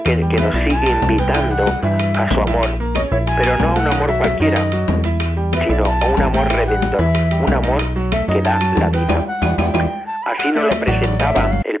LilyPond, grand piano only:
\new Staff \with { instrumentName = "Grand piano" } { \time 4/4 \key e \minor \tempo 4 = 186 r8 <g g'>8 <b b'>8 <e' e''>4 <g g'>4 <b b'>8 | <e e'>8 <g g'>4 <e e'>4 <g g'>4 <e' e''>8~ | <e' e''>8 <ais ais'>8 <cis' cis''>8 <e' e''>4 <ais ais'>4 <a a'>8 | <dis dis'>8 <fis fis'>4 <dis dis'>4 <fis fis'>4 <e' e''>8~ |
<e' e''>8 <g g'>8 <b b'>8 <e' e''>4 <g g'>4 <a a'>8 | <e e'>8 <g g'>4 <e e'>4 <g g'>4 <dis' dis''>8~ | <dis' dis''>8 <fis fis'>8 <a a'>8 <dis' dis''>4 <fis fis'>4 <b b'>8 | <d' e' g'>8 r8 <d' e' g'>8 <d' e' g'>8 <d' e' g'>8 r4. |
r8 <a a' d''>4 <fis fis' fis''>4 <a a' d''>8 <fis fis' fis''>4 | }